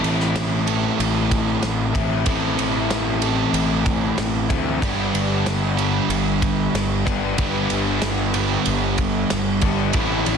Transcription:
0.00 0.88 A1 medium
0.00 0.70 A2 medium
0.00 0.69 E3 medium
0.00 1.93 A3 medium
0.00 0.68 C4 medium
0.00 0.67 E4 medium
0.00 0.67 A4 medium
0.04 ride medium
0.20 snare soft
0.36 snare loud
0.36 ride medium
0.67 2.24 A2 medium
0.67 2.25 E3 medium
0.67 2.25 C4 medium
0.67 2.25 E4 medium
0.67 2.25 A4 medium
0.67 ride medium
0.99 1.56 A1 medium
0.99 ride medium
1.31 kick medium
1.31 ride medium
1.62 1.91 A1 medium
1.62 snare medium
1.62 ride medium
1.94 2.23 A1 medium
1.94 2.25 A2 medium
1.94 2.25 E3 medium
1.94 2.25 A3 medium
1.94 2.25 C4 medium
1.94 2.24 E4 medium
1.94 kick medium
1.94 ride medium
2.26 2.55 A1 medium
2.26 3.20 A2 medium
2.26 3.20 E3 medium
2.26 4.49 A3 medium
2.26 3.21 C4 medium
2.26 3.21 E4 loud
2.26 3.20 A4 medium
2.26 kick loud
2.26 ride medium
2.58 3.44 A1 medium
2.58 ride medium
2.90 snare loud
2.90 ride medium
3.22 4.81 A2 medium
3.22 4.81 E3 medium
3.22 4.80 C4 medium
3.22 4.80 E4 medium
3.22 4.80 A4 medium
3.22 ride medium
3.53 4.11 A1 medium
3.53 ride medium
3.86 kick medium
3.86 ride medium
4.18 4.47 A1 medium
4.18 snare loud
4.18 ride medium
4.49 4.79 D2 medium
4.49 4.80 A2 medium
4.49 4.80 E3 medium
4.49 4.80 A3 medium
4.49 4.80 C4 medium
4.49 4.80 E4 medium
4.49 kick medium
4.49 ride medium
4.82 5.10 G1 medium
4.82 5.80 G2 medium
4.82 5.76 D3 medium
4.82 5.79 G3 medium
4.82 5.78 B3 loud
4.82 5.78 D4 medium
4.82 5.77 G4 loud
4.82 kick loud
4.82 ride medium
5.14 5.99 G1 medium
5.14 ride medium
5.46 snare loud
5.46 ride medium
5.77 7.37 G2 medium
5.77 7.37 D3 medium
5.77 7.39 G3 medium
5.77 7.36 B3 medium
5.77 7.36 D4 medium
5.77 7.40 G4 medium
5.77 ride medium
6.09 6.66 G1 medium
6.09 ride medium
6.42 kick medium
6.42 ride medium
6.74 7.03 G1 medium
6.74 snare loud
6.74 ride medium
7.05 7.35 G1 medium
7.05 7.36 G2 medium
7.05 7.37 D3 medium
7.05 7.38 G3 medium
7.05 7.36 B3 medium
7.05 7.36 D4 medium
7.05 kick medium
7.05 ride medium
7.38 7.67 G1 loud
7.38 8.32 G2 medium
7.38 8.32 D3 medium
7.38 8.36 G3 loud
7.38 8.33 B3 medium
7.38 8.33 D4 medium
7.38 8.34 G4 loud
7.38 kick loud
7.38 ride medium
7.70 8.56 G1 medium
7.70 ride medium
8.02 snare loud
8.02 ride medium
8.34 9.94 G2 medium
8.34 9.92 D3 medium
8.34 9.93 G3 medium
8.34 9.93 B3 medium
8.34 9.92 D4 medium
8.34 9.95 G4 medium
8.34 ride medium
8.66 9.23 G1 medium
8.66 ride medium
8.98 kick medium
8.98 ride medium
9.30 9.59 G1 medium
9.30 snare loud
9.30 ride medium
9.61 9.90 G1 medium
9.61 9.93 G2 medium
9.61 9.93 D3 medium
9.61 9.95 G3 medium
9.61 9.92 B3 medium
9.61 9.92 D4 medium
9.61 kick medium
9.61 ride medium
9.93 10.22 A1 medium
9.93 10.37 A2 medium
9.93 10.37 E3 medium
9.93 10.37 A3 medium
9.93 10.37 C4 medium
9.93 10.37 E4 loud
9.93 kick loud
9.93 ride medium
10.26 10.37 A1 medium
10.26 ride medium

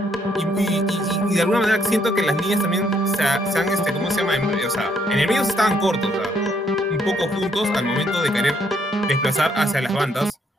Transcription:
0.00 9.57 G3 medium
0.00 0.07 G3 loud
0.00 9.57 G4 medium
0.00 9.57 D5 medium
0.00 9.57 D6 medium
0.14 cross-stick medium
0.25 0.31 G3 medium
0.35 0.40 G4 medium
0.35 cross-stick soft
0.57 0.69 G#3 medium
0.67 0.72 G3 loud
0.67 cross-stick soft
0.89 0.95 G3 medium
0.89 cross-stick medium
1.00 1.04 G4 medium
1.10 cross-stick soft
1.21 1.33 G#3 medium
1.32 1.36 G3 loud
1.42 cross-stick soft
1.53 1.60 G3 medium
1.64 1.68 G4 medium
1.64 cross-stick medium
1.85 1.98 G#3 medium
1.85 cross-stick soft
1.96 2.00 G3 loud
2.17 2.24 G3 medium
2.17 cross-stick soft
2.28 2.32 G4 medium
2.39 cross-stick medium
2.50 2.62 G#3 medium
2.60 2.65 G3 loud
2.60 cross-stick soft
2.82 2.88 G3 medium
2.92 2.97 G4 medium
2.92 cross-stick soft
3.14 3.26 G#3 medium
3.14 cross-stick medium
3.25 3.29 G3 loud
3.35 cross-stick soft
3.46 3.52 G3 medium
3.57 3.61 G4 medium
3.67 cross-stick soft
3.78 3.82 F3 medium
3.89 4.01 G3 medium
3.89 cross-stick medium
4.00 4.04 D4 medium
4.10 4.17 G#3 loud
4.10 cross-stick soft
4.21 4.25 G4 medium
4.32 4.34 G4 medium
4.42 4.55 G#3 medium
4.42 4.55 G4 loud
4.53 4.57 G3 loud
4.53 cross-stick soft
4.64 4.82 A#4 loud
4.75 4.81 G3 medium
4.75 cross-stick medium
4.85 4.90 G4 medium
4.96 5.14 A#4 loud
4.96 cross-stick soft
5.07 5.19 G#3 medium
5.17 5.22 G3 loud
5.28 5.46 G4 medium
5.28 cross-stick soft
5.39 5.45 G3 medium
5.50 5.54 G4 medium
5.50 cross-stick medium
5.60 5.79 G4 loud
5.71 5.83 G#3 medium
5.71 cross-stick soft
5.82 5.86 G3 loud
5.92 6.17 A#4 medium
6.03 6.10 G3 medium
6.03 cross-stick soft
6.14 6.18 G4 medium
6.25 cross-stick medium
6.35 6.47 G#3 medium
6.35 6.53 G4 loud
6.46 6.50 G3 loud
6.46 cross-stick soft
6.67 6.74 G3 medium
6.67 6.86 G4 loud
6.78 6.82 G4 medium
6.78 cross-stick soft
7.00 7.12 G#3 medium
7.00 7.18 A#4 loud
7.00 cross-stick medium
7.10 7.15 G3 loud
7.21 cross-stick soft
7.32 7.38 G3 medium
7.42 7.47 G4 medium
7.53 cross-stick soft
7.64 7.76 G#3 medium
7.64 7.76 C5 medium
7.75 7.79 G3 loud
7.75 cross-stick medium
7.85 7.97 D5 medium
7.96 8.02 G3 medium
7.96 cross-stick soft
8.07 8.11 G4 medium
8.07 8.25 F5 medium
8.28 8.40 G#3 medium
8.28 cross-stick soft
8.39 8.43 G3 loud
8.39 8.57 F5 loud
8.50 cross-stick medium
8.60 8.67 G3 medium
8.71 8.75 G4 medium
8.71 8.89 D5 loud
8.71 cross-stick soft
8.92 9.05 G#3 medium
9.03 9.07 G3 loud
9.03 9.21 D5 medium
9.03 cross-stick soft
9.25 9.31 G3 medium
9.25 cross-stick medium
9.35 9.40 G4 medium
9.35 9.57 F5 medium
9.46 cross-stick soft
9.57 9.69 G#3 medium
9.68 9.72 G3 loud
9.89 9.95 G3 medium
10.00 10.04 G4 medium
10.21 10.30 G#3 medium

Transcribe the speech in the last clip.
Y, y- y- y de alguna manera siento que las líneas también se, se han, este, ¿cómo se llama? En- O sea, en el medio sí estaban cortos, o sea, un poco juntos al momento de querer desplazar hacia las bandas